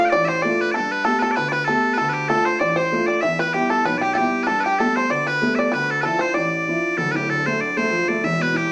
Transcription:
0.00 F5
0.05 G5
0.09 A1 D5
0.25 C5 E5
0.42 A3 D4 F4 D5
0.61 B4
0.72 A4 D5
0.76 G2
0.92 B4
1.05 A3 B3 G4 A4
1.19 A4 B4
1.31 D5
1.36 D2 B4
1.49 B4 D5
1.65 A3 A4
1.69 B3 G4
1.94 A4 B4
1.98 D2 A4
2.09 G4 B4
2.28 A3 D4 F4 A4
2.45 C5
2.60 A1 D5
2.76 C5
2.92 A3 D4 F4
3.06 D5
3.21 E2 E5
3.39 B4
3.53 G3 B3 E4 G4
3.70 A4
3.85 B1 B4
3.98 G4 D5
4.02 G4
4.13 G3 B3 G4 A4
4.17 E4 G4
4.43 A4 B4
4.48 G2
4.60 G4 B4
4.66 G4
4.78 G3 A3 B3 A4
4.96 C5
5.10 D2 D5
5.27 B4
5.42 G3 A3 B3
5.55 D5 E5
5.72 D2 B4
5.91 A4
6.01 F3 D4 E4 A4 B4
6.05 A4
6.19 C5
6.34 A1 D5
6.68 F3 D4 E4
6.98 D1 D2 A4
7.12 A2 B4
7.16 G4
7.28 D3 A4
7.46 A3 C5
7.60 D3 D5
7.77 A3 C5
7.90 F3
8.08 A3 D5
8.24 E1 E2 E5
8.39 B2 B4
8.54 E3 G4

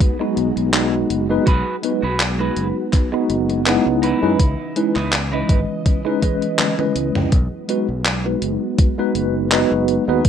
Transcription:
Already playing: F#3 G#3 B3 D#4 F#4 B4
0.00 muted clean electric guitar stroke, kick, closed hi-hat
0.19 G#3 B3 D#4 F#4, muted clean electric guitar stroke
0.36 B1, muted clean electric guitar stroke, closed hi-hat
0.56 B1, muted clean electric guitar stroke, closed hi-hat
0.73 G#3 B3 D#4 F#4, muted clean electric guitar stroke, clap, closed hi-hat
0.93 muted clean electric guitar stroke
1.10 F#1, closed hi-hat
1.29 G#3 B3 D#4 F#4 B4
1.46 B1 B3 F#4 G#4 B4, kick, closed hi-hat
1.83 G#3 B3 D#4 F#4 B4, closed hi-hat
2.02 B1 F#4 G#4 B4
2.20 clap, closed hi-hat
2.39 G#3 B3 D#4 F#4 G#4 B4
2.57 F#1, closed hi-hat
2.92 muted clean electric guitar stroke, kick, clap, closed hi-hat
3.12 G#3 B3 D#4 F#4, muted clean electric guitar stroke
3.29 F#1, muted clean electric guitar stroke, closed hi-hat
3.49 muted clean electric guitar stroke, closed hi-hat
3.65 G#3 B3 C#4 D#4 E4, muted clean electric guitar stroke, clap, closed hi-hat
3.85 C#2, muted clean electric guitar stroke
4.02 C#3 E3 D#4 E4 B4 D#5, closed hi-hat
4.22 F#2 G#3 C#4 D#4 E4 B4
4.39 C#2, kick, closed hi-hat
4.76 G#3 C#4 D#4 E4 B4, closed hi-hat
4.95 C#2 D#4 E4 B4, clap
5.13 clap, closed hi-hat
5.32 E3 G#3 C#4 D#4 E4 B4 D#5
5.49 G#1, kick, closed hi-hat
5.85 muted clean electric guitar stroke, kick, closed hi-hat
6.05 G#3 C#4 D#4 E4 B4, muted clean electric guitar stroke
6.22 E3 G#3 C#4 B4 D#5, muted clean electric guitar stroke, kick, closed hi-hat
6.41 muted clean electric guitar stroke, closed hi-hat
6.58 muted clean electric guitar stroke, clap, closed hi-hat, high tom
6.78 G#3 C#4 E4 B4 D#5, muted clean electric guitar stroke, high tom
6.96 C#2, closed hi-hat
7.15 C#2, mid tom
7.32 B1 F#3 G#3 B3 F#4, kick, closed hi-hat
7.68 G#3 B3 D#4 F#4 B4, closed hi-hat
7.89 B1
8.05 clap, closed hi-hat
8.25 G#3 B3 D#4 F#4 B4
8.42 F#1, closed hi-hat
8.79 kick, closed hi-hat
8.98 G#3 B3 D#4 F#4 B4
9.15 F#1, closed hi-hat
9.51 G#3 B3 D#4 F#4 B4, clap, closed hi-hat
9.72 F#1
9.88 closed hi-hat
10.08 D#2 G#3 B3 D#4 F#4 B4
10.25 B1, kick, closed hi-hat

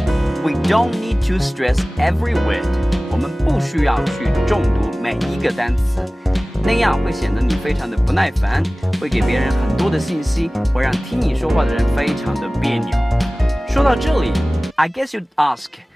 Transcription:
0.06 C#2 F3 C#4 D#4 B4, kick, closed hi-hat, crash
0.26 closed hi-hat
0.36 closed hi-hat
0.54 D#2, closed hi-hat
0.64 F2, snare, clap, closed hi-hat
0.83 closed hi-hat
0.93 snare, open hi-hat
1.11 kick, closed hi-hat
1.21 C#3, kick, closed hi-hat
1.40 C#3, closed hi-hat
1.50 closed hi-hat
1.68 C#2, kick, closed hi-hat
1.78 snare, clap, closed hi-hat
1.97 D#2, closed hi-hat
2.07 D#2, closed hi-hat
2.26 D2, closed hi-hat
2.34 C#2 F3 C#4 D#4 B4, closed hi-hat
2.54 closed hi-hat
2.64 B1, closed hi-hat
2.82 kick, closed hi-hat
2.92 D#2, snare, clap, closed hi-hat
3.11 D#2, closed hi-hat
3.21 open hi-hat
3.39 C#2, kick, closed hi-hat
3.49 C#3, closed hi-hat
3.68 closed hi-hat
3.78 C#3 A#4, kick, closed hi-hat
3.97 C#3 B4, closed hi-hat
4.06 C#2 C#5, snare, clap, closed hi-hat
4.25 C#2 D#5, kick, closed hi-hat
4.34 F#1 F#3 C#4 F4 A#4, kick, closed hi-hat
4.54 closed hi-hat
4.64 kick, closed hi-hat
4.83 closed hi-hat
4.93 closed hi-hat
5.12 A#1, closed hi-hat
5.21 C#2, snare, clap, closed hi-hat
5.40 closed hi-hat
5.50 snare, open hi-hat
5.68 kick, closed hi-hat
5.78 F#2, kick, closed hi-hat
5.97 F#2, closed hi-hat
6.07 closed hi-hat
6.26 F#2, kick, closed hi-hat
6.35 snare, clap, closed hi-hat
6.54 G#1, closed hi-hat
6.63 G#1 F#3 C#4 F4 A4, closed hi-hat
6.72 A#4
6.83 G1, closed hi-hat
6.93 F#1, closed hi-hat
7.12 closed hi-hat
7.21 G#1, closed hi-hat, tambourine
7.40 kick, closed hi-hat
7.50 F#1, snare, clap, closed hi-hat, tambourine
7.69 F#1, closed hi-hat
7.79 open hi-hat, tambourine
7.97 A#1, kick, closed hi-hat
8.07 F#2, closed hi-hat, tambourine
8.26 closed hi-hat
8.36 F#2, kick, closed hi-hat, tambourine
8.54 F#2, closed hi-hat
8.64 F#2, snare, closed hi-hat
8.83 F#2, closed hi-hat
8.93 snare, open hi-hat
9.11 A1, snare, closed hi-hat
9.20 G#1 G#3 B3 C#4 F#4 A#4, kick, closed hi-hat, crash
9.41 closed hi-hat
9.50 kick, closed hi-hat, tambourine
9.69 B1, closed hi-hat
9.79 D#2, snare, clap, closed hi-hat, tambourine
9.98 closed hi-hat
10.08 snare, closed hi-hat, tambourine
10.26 kick, closed hi-hat
10.36 G#2, closed hi-hat, tambourine
10.55 G#2, closed hi-hat
10.64 kick, closed hi-hat, tambourine
10.83 G#1, closed hi-hat
10.93 snare, clap, closed hi-hat, tambourine
11.12 B1, closed hi-hat
11.21 C2, kick, closed hi-hat, tambourine
11.40 B1, closed hi-hat
11.49 A#1 G#3 A#3 C#4 F4 A4, kick, closed hi-hat
11.58 A#4
11.69 closed hi-hat
11.79 G#1, kick, closed hi-hat, tambourine
11.98 closed hi-hat
12.07 C#2, snare, clap, closed hi-hat, tambourine
12.26 C#2, closed hi-hat
12.35 A#5, closed hi-hat, tambourine
12.54 A#1, closed hi-hat
12.64 A#2 G#5, closed hi-hat, tambourine
12.83 closed hi-hat
12.92 A#2 F5, kick, closed hi-hat, tambourine
13.11 A#2, kick, closed hi-hat
13.20 A#1 F5, snare, clap, closed hi-hat, tambourine
13.40 A#1 D#5, kick, closed hi-hat
13.49 closed hi-hat, tambourine
13.68 A1, closed hi-hat
13.77 G#1 G#3 B3 C#4 F#4 A4, kick, closed hi-hat
13.86 A#4
13.97 closed hi-hat
14.06 kick, closed hi-hat, tambourine
14.25 B1, closed hi-hat
14.35 D#2, snare, clap, closed hi-hat, tambourine
14.54 closed hi-hat
14.63 snare, closed hi-hat, tambourine

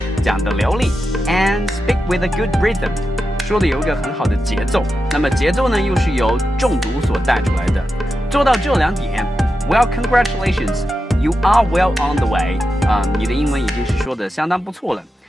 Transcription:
Already playing: G#1 G#3 D#4 G4 A#4 C5
0.18 G#1, kick, closed hi-hat
0.29 cross-stick
0.39 closed hi-hat
0.50 A#1, cross-stick
0.61 G#1, kick, closed hi-hat
0.71 closed hi-hat
0.82 D#1 D#3 G3 G4 D5 F5, kick, closed hi-hat, crash
1.03 G3, closed hi-hat
1.15 cross-stick
1.25 D4, closed hi-hat
1.46 G4, closed hi-hat
1.68 A#1, finger snap, closed hi-hat
1.89 D#1 G3 G5, kick, closed hi-hat
2.11 D4, closed hi-hat
2.32 D5 G#5, closed hi-hat
2.53 D#1 G3 G5, kick, closed hi-hat
2.75 G3, closed hi-hat
2.86 cross-stick
2.97 D4, closed hi-hat
3.18 G4, cross-stick, closed hi-hat
3.39 finger snap, closed hi-hat
3.61 D#1 G3, kick, closed hi-hat
3.72 cross-stick
3.82 D4 D#5, closed hi-hat
4.04 D5 F5, closed hi-hat
4.25 G#1 A#3 C4 G#4 A#4 G5, kick, closed hi-hat
4.46 A#3, closed hi-hat
4.57 cross-stick
4.68 C4, closed hi-hat
4.89 A#4, closed hi-hat
5.11 finger snap, closed hi-hat
5.31 G#1 A#3 G5, kick, closed hi-hat
5.54 C4, closed hi-hat
5.74 C5 G#5, closed hi-hat
5.96 G#1 A#3 G5, kick, closed hi-hat
6.18 A#3, closed hi-hat
6.29 cross-stick
6.39 C4, closed hi-hat
6.61 A#4, open hi-hat
6.82 finger snap, closed hi-hat
7.03 G#1 A#3, kick, closed hi-hat
7.15 cross-stick
7.25 C4, closed hi-hat
7.36 A#1, cross-stick
7.46 G#1 C5, kick, closed hi-hat
7.57 closed hi-hat
7.68 D#1 D#3 G3 G4 D5 F5, kick, closed hi-hat
7.89 G3, closed hi-hat
8.00 cross-stick
8.11 D4, closed hi-hat
8.32 G4, closed hi-hat
8.53 A#1, finger snap, closed hi-hat
8.75 D#1 G3 G5, kick, closed hi-hat
8.96 D4, closed hi-hat
9.18 D5 G#5, closed hi-hat
9.39 D#1 G3 G5, kick, closed hi-hat
9.60 G3, closed hi-hat
9.72 cross-stick
9.82 D4, closed hi-hat
10.04 G4, cross-stick, closed hi-hat
10.25 finger snap, closed hi-hat
10.46 D#1 G3, kick, closed hi-hat
10.58 cross-stick
10.68 D4 D#5, closed hi-hat
10.89 D5 F5, closed hi-hat
11.11 G#1 A#3 C4 G#4 A#4 G5, kick, closed hi-hat
11.32 A#3, closed hi-hat
11.43 cross-stick
11.54 C4, closed hi-hat
11.75 A#4, closed hi-hat
11.96 finger snap, closed hi-hat
12.17 G#1 A#3 G5, kick, closed hi-hat
12.39 C4, closed hi-hat
12.60 C5 G#5, closed hi-hat
12.82 G#1 A#3 G5, kick, closed hi-hat
13.04 A#3, closed hi-hat
13.15 cross-stick
13.25 C4, closed hi-hat
13.46 A#4, open hi-hat
13.68 finger snap, closed hi-hat
13.89 G#1 A#3, kick, closed hi-hat
14.00 cross-stick

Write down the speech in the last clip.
讲的流利，and speak with a good rhythm。说的有一个很好的节奏，那么节奏呢，又是由重读所带出来的。做到这两点，Well, congratulations, you are well on the way。啊，你的英文已经是说的相当不错了。